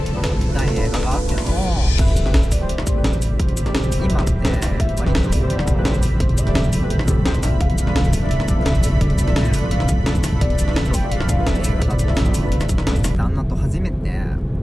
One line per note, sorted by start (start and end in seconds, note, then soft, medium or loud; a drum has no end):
0.00 1.60 A3 medium
0.00 1.60 D4 medium
0.00 1.61 A4 medium
0.00 riser medium
0.06 closed hi-hat medium
0.14 0.22 A3 medium
0.14 0.22 D4 medium
0.14 0.23 F4 medium
0.14 0.23 B4 loud
0.24 0.32 B4 medium
0.24 snare loud
0.24 closed hi-hat medium
0.41 1.60 A4 medium
0.41 closed hi-hat medium
0.49 0.56 A3 medium
0.49 0.57 D4 medium
0.49 0.58 F4 medium
0.49 0.58 B4 loud
0.57 0.73 A3 loud
0.57 0.75 D4 medium
0.57 0.75 F4 medium
0.57 0.76 B4 loud
0.57 closed hi-hat loud
0.68 snare soft
0.68 closed hi-hat soft
0.75 0.91 A3 medium
0.75 0.92 D4 medium
0.75 0.93 F4 medium
0.75 0.93 B4 loud
0.75 closed hi-hat medium
0.85 closed hi-hat soft
0.92 1.09 A3 medium
0.92 1.10 D4 medium
0.92 1.10 F4 medium
0.92 1.11 B4 loud
0.92 snare loud
0.92 closed hi-hat loud
1.03 snare medium
1.10 1.26 A3 loud
1.10 1.27 D4 medium
1.10 1.28 F4 medium
1.10 1.28 B4 loud
1.10 open hi-hat medium
1.27 1.44 A3 loud
1.27 1.45 D4 medium
1.27 1.45 F4 medium
1.27 1.46 B4 loud
1.27 closed hi-hat loud
1.27 reverse cymbal medium
1.38 snare medium
1.38 closed hi-hat soft
1.45 1.62 A3 loud
1.45 1.62 D4 medium
1.45 1.63 F4 medium
1.45 1.64 B4 loud
1.45 closed hi-hat medium
1.98 2.24 A1 loud
1.98 7.39 G3 medium
1.98 2.21 A3 loud
1.98 2.22 C4 loud
1.98 7.39 C4 medium
1.98 2.22 G4 medium
1.98 2.23 B4 loud
1.98 2.54 E5 loud
1.98 13.15 B5 loud
1.98 kick loud
1.98 closed hi-hat loud
1.98 crash loud
2.08 closed hi-hat soft
2.17 closed hi-hat medium
2.17 cabasa medium
2.24 2.53 A1 loud
2.24 2.58 A3 medium
2.24 2.58 C4 medium
2.24 2.59 G4 medium
2.24 2.59 B4 loud
2.24 snare soft
2.34 snare loud
2.34 closed hi-hat loud
2.43 cabasa soft
2.52 2.60 E1 medium
2.52 3.41 D5 loud
2.52 kick medium
2.52 open hi-hat medium
2.52 cabasa medium
2.59 2.70 A3 medium
2.59 2.71 C4 medium
2.59 2.71 G4 medium
2.59 2.72 C5 loud
2.69 closed hi-hat loud
2.78 snare medium
2.85 2.93 A3 medium
2.85 2.94 C4 medium
2.85 2.95 G4 medium
2.85 2.95 C5 medium
2.85 kick loud
2.85 closed hi-hat medium
2.85 cabasa medium
2.94 3.04 A1 medium
2.94 3.05 A3 loud
2.94 3.06 C4 medium
2.94 3.06 G4 medium
2.94 3.07 B4 loud
3.04 3.65 A1 loud
3.04 snare loud
3.04 closed hi-hat medium
3.13 cabasa soft
3.22 open hi-hat medium
3.22 cabasa medium
3.40 3.74 C5 loud
3.40 kick loud
3.40 closed hi-hat medium
3.48 closed hi-hat soft
3.57 closed hi-hat medium
3.57 cabasa medium
3.65 3.94 A1 loud
3.65 3.98 A3 medium
3.65 3.99 C4 medium
3.65 3.99 G4 medium
3.65 4.00 D5 medium
3.65 snare soft
3.65 closed hi-hat soft
3.75 4.11 C5 medium
3.75 snare loud
3.75 closed hi-hat medium
3.84 cabasa soft
3.92 4.00 E1 medium
3.92 open hi-hat medium
3.92 cabasa medium
4.00 4.17 A3 medium
4.00 4.18 C4 medium
4.00 4.18 G4 medium
4.00 4.19 B4 loud
4.10 4.45 E5 loud
4.10 closed hi-hat medium
4.19 snare medium
4.27 4.35 G1 medium
4.27 kick loud
4.27 closed hi-hat medium
4.27 cabasa medium
4.42 5.03 A3 medium
4.42 5.04 C4 medium
4.42 snare loud
4.42 closed hi-hat medium
4.46 5.05 G4 medium
4.46 5.06 B4 medium
4.54 kick medium
4.54 cabasa soft
4.62 snare medium
4.62 open hi-hat medium
4.62 cabasa medium
4.71 4.79 A1 medium
4.80 5.05 A1 loud
4.80 5.13 E5 loud
4.80 kick loud
4.80 closed hi-hat loud
4.89 closed hi-hat soft
4.97 closed hi-hat medium
4.97 cabasa medium
5.05 5.34 A1 loud
5.05 5.39 A3 loud
5.05 5.39 C4 medium
5.05 5.40 G4 medium
5.05 5.40 B4 loud
5.05 snare soft
5.15 snare loud
5.15 closed hi-hat medium
5.24 cabasa soft
5.32 5.41 E1 medium
5.32 5.99 D5 loud
5.32 kick medium
5.32 open hi-hat medium
5.32 cabasa medium
5.40 5.51 A3 medium
5.40 5.51 C4 medium
5.40 5.52 G4 medium
5.40 5.53 C5 loud
5.50 closed hi-hat medium
5.59 snare medium
5.66 5.74 A3 medium
5.66 5.75 C4 medium
5.66 5.76 G4 medium
5.66 5.76 C5 medium
5.66 kick loud
5.66 closed hi-hat medium
5.66 cabasa medium
5.75 5.84 A1 medium
5.75 5.86 A3 medium
5.75 5.87 C4 medium
5.75 5.87 G4 medium
5.75 5.88 B4 loud
5.85 6.45 A1 loud
5.85 snare loud
5.85 closed hi-hat medium
5.94 cabasa soft
6.03 open hi-hat medium
6.03 cabasa medium
6.20 6.39 C5 loud
6.20 kick loud
6.20 closed hi-hat medium
6.29 closed hi-hat soft
6.38 7.08 E5 loud
6.38 closed hi-hat medium
6.38 cabasa medium
6.45 6.74 A1 loud
6.45 6.79 A3 medium
6.45 6.79 C4 medium
6.45 6.80 G4 medium
6.45 6.80 D5 medium
6.45 snare soft
6.45 closed hi-hat soft
6.55 snare loud
6.55 closed hi-hat medium
6.64 cabasa soft
6.73 6.81 E1 medium
6.73 open hi-hat medium
6.73 cabasa medium
6.80 6.98 A3 medium
6.80 6.98 C4 medium
6.80 6.99 G4 medium
6.80 6.99 B4 loud
6.90 7.27 A1 medium
6.90 closed hi-hat medium
6.99 snare medium
7.06 7.23 A3 medium
7.06 7.23 C4 medium
7.06 7.24 G4 medium
7.06 7.24 A4 loud
7.06 kick loud
7.06 closed hi-hat medium
7.06 cabasa medium
7.24 7.59 B1 medium
7.24 7.39 A3 medium
7.24 7.41 C4 medium
7.24 7.41 G4 medium
7.24 7.42 C5 loud
7.24 snare loud
7.24 closed hi-hat medium
7.34 kick medium
7.34 cabasa soft
7.40 7.83 A3 medium
7.40 13.15 A3 medium
7.40 7.84 D4 medium
7.40 13.15 D4 medium
7.40 snare medium
7.40 open hi-hat medium
7.40 cabasa medium
7.44 7.86 F4 medium
7.44 7.87 E5 loud
7.61 7.86 B1 loud
7.61 8.15 F5 loud
7.61 kick loud
7.61 closed hi-hat medium
7.70 closed hi-hat soft
7.78 closed hi-hat medium
7.78 cabasa medium
7.86 8.15 B1 loud
7.86 8.19 A3 loud
7.86 8.20 D4 medium
7.86 8.20 F4 medium
7.86 8.21 B4 loud
7.86 snare soft
7.96 snare loud
7.96 closed hi-hat medium
8.05 cabasa soft
8.13 8.21 F1 medium
8.13 9.02 E5 loud
8.13 kick medium
8.13 open hi-hat medium
8.13 cabasa medium
8.21 8.32 A3 medium
8.21 8.32 D4 medium
8.21 8.33 F4 medium
8.21 8.33 D5 medium
8.31 closed hi-hat medium
8.40 snare medium
8.47 8.55 A3 medium
8.47 8.56 D4 medium
8.47 8.56 F4 medium
8.47 8.57 D5 medium
8.47 kick loud
8.47 closed hi-hat medium
8.47 cabasa medium
8.56 8.65 B1 medium
8.56 8.67 A3 loud
8.56 8.67 D4 medium
8.56 8.68 F4 medium
8.56 8.68 B4 loud
8.66 9.26 B1 loud
8.66 snare loud
8.66 closed hi-hat medium
8.75 cabasa soft
8.83 open hi-hat medium
8.83 cabasa medium
9.01 9.36 D5 loud
9.01 kick loud
9.01 closed hi-hat medium
9.10 closed hi-hat soft
9.19 closed hi-hat medium
9.19 cabasa medium
9.26 9.55 B1 loud
9.26 9.60 A3 medium
9.26 9.60 D4 medium
9.26 9.61 F4 medium
9.26 9.61 E5 medium
9.26 snare soft
9.26 closed hi-hat soft
9.36 9.73 D5 loud
9.36 snare loud
9.36 closed hi-hat medium
9.45 cabasa soft
9.54 9.62 F1 loud
9.54 open hi-hat medium
9.54 cabasa medium
9.61 9.79 A3 medium
9.61 9.79 D4 medium
9.61 9.80 F4 medium
9.61 9.80 B4 loud
9.71 10.06 F5 loud
9.71 closed hi-hat medium
9.80 snare medium
9.89 9.97 A1 medium
9.89 kick loud
9.89 closed hi-hat medium
9.89 cabasa medium
10.03 10.64 A3 medium
10.03 10.65 D4 medium
10.03 snare loud
10.03 closed hi-hat medium
10.07 10.66 F4 medium
10.07 10.67 B4 medium
10.15 kick medium
10.15 cabasa soft
10.24 snare medium
10.24 open hi-hat medium
10.24 cabasa medium
10.33 10.40 B1 medium
10.41 10.66 B1 loud
10.41 10.74 D5 loud
10.41 kick loud
10.41 closed hi-hat loud
10.50 closed hi-hat soft
10.59 closed hi-hat medium
10.59 cabasa medium
10.66 10.95 B1 loud
10.66 11.00 A3 medium
10.66 11.00 D4 medium
10.66 11.01 F4 medium
10.66 11.02 B4 loud
10.66 snare soft
10.76 snare loud
10.76 closed hi-hat loud
10.85 cabasa soft
10.94 11.02 F1 medium
10.94 11.10 G5 loud
10.94 kick medium
10.94 open hi-hat medium
10.94 cabasa medium
11.01 11.12 A3 medium
11.01 11.13 D4 medium
11.01 11.14 F4 medium
11.01 11.14 D5 medium
11.11 11.48 F5 loud
11.11 closed hi-hat loud
11.21 snare medium
11.27 11.35 A3 medium
11.27 11.36 D4 medium
11.27 11.37 F4 medium
11.27 11.37 D5 medium
11.27 kick loud
11.27 closed hi-hat medium
11.27 cabasa medium
11.37 11.46 B1 medium
11.37 11.48 A3 medium
11.37 11.48 D4 medium
11.37 11.49 F4 medium
11.37 11.49 B4 loud
11.47 12.07 B1 loud
11.47 11.83 E5 loud
11.47 snare loud
11.47 closed hi-hat loud
11.56 cabasa soft
11.64 open hi-hat medium
11.64 cabasa medium
11.82 12.52 D5 medium
11.82 kick loud
11.82 closed hi-hat loud
11.91 closed hi-hat soft
11.91 cabasa soft
11.99 closed hi-hat medium
11.99 cabasa medium
12.07 12.36 B1 loud
12.07 12.40 A3 medium
12.07 12.41 D4 medium
12.07 12.41 F4 medium
12.07 12.42 E5 medium
12.07 snare soft
12.17 snare loud
12.17 closed hi-hat loud
12.26 cabasa soft
12.34 12.53 F1 medium
12.34 open hi-hat medium
12.34 cabasa medium
12.42 12.59 A3 medium
12.42 12.60 D4 medium
12.42 12.60 F4 medium
12.42 12.61 B4 loud
12.52 12.60 B1 medium
12.52 closed hi-hat medium
12.61 snare medium
12.61 closed hi-hat soft
12.61 cabasa soft
12.69 kick loud
12.69 closed hi-hat medium
12.69 cabasa medium
12.78 snare medium
12.85 13.03 B1 medium
12.85 13.15 A3 medium
12.85 13.15 D4 medium
12.85 13.15 F4 medium
12.85 13.15 B4 medium
12.85 snare loud
12.85 closed hi-hat loud
12.96 kick medium
12.96 cabasa soft
13.04 13.15 F1 medium
13.04 snare medium
13.04 open hi-hat medium
13.04 cabasa medium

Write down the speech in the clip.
なんか見たい映画があっても今って割とそのなんだろう。ね「糸」っていう映画だってさ私旦那と初めて